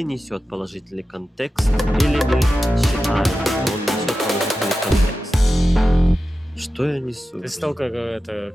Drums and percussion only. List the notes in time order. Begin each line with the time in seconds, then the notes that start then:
1.59 kick, snare, closed hi-hat
1.79 cross-stick, closed hi-hat
2.00 kick, snare, closed hi-hat
2.21 cross-stick, closed hi-hat
2.32 cross-stick
2.42 kick, snare, closed hi-hat
2.63 closed hi-hat
2.83 kick, snare, closed hi-hat
3.04 closed hi-hat
3.25 kick, snare, closed hi-hat
3.46 snare, closed hi-hat
3.67 kick, snare, closed hi-hat
3.88 snare, closed hi-hat
4.09 kick, snare, closed hi-hat
4.20 snare
4.29 snare, closed hi-hat
4.41 snare
4.50 kick, snare, closed hi-hat
4.62 snare
4.71 snare, closed hi-hat
4.82 snare
4.92 kick, snare
5.34 kick, crash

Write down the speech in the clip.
несет положительный контекст, или мы считаем, что он несет положительный контекст. Что я несу? Ты стал как, это,